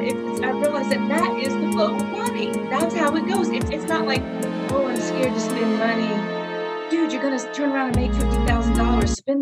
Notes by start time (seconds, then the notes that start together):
Already playing: G#3 A#3 C#4 F4 A#4, riser
0.09 F4, closed hi-hat
0.36 G#4, closed hi-hat
0.64 G#3, closed hi-hat
0.91 A#3, closed hi-hat
1.18 A#4, closed hi-hat
1.44 F4, closed hi-hat
1.72 G#4, closed hi-hat
1.98 G#3, closed hi-hat
2.26 A#3, closed hi-hat
2.53 G#3, closed hi-hat
2.80 A#3, closed hi-hat
3.07 F4, closed hi-hat
3.35 F4, closed hi-hat
3.61 F3 D#4 A4, kick, closed hi-hat
3.88 A3, closed hi-hat
4.15 C4, kick, closed hi-hat
4.43 C5, closed hi-hat
4.69 F4, kick, closed hi-hat
4.96 A4, closed hi-hat
5.23 A3, kick, closed hi-hat
5.50 C4, closed hi-hat
7.94 A#1 C#3 G#3 A#3 G#4, kick, closed hi-hat
8.20 A#3, closed hi-hat
8.34 closed hi-hat
8.48 C#4, kick, closed hi-hat
8.74 F4, closed hi-hat
9.01 G#3, kick, closed hi-hat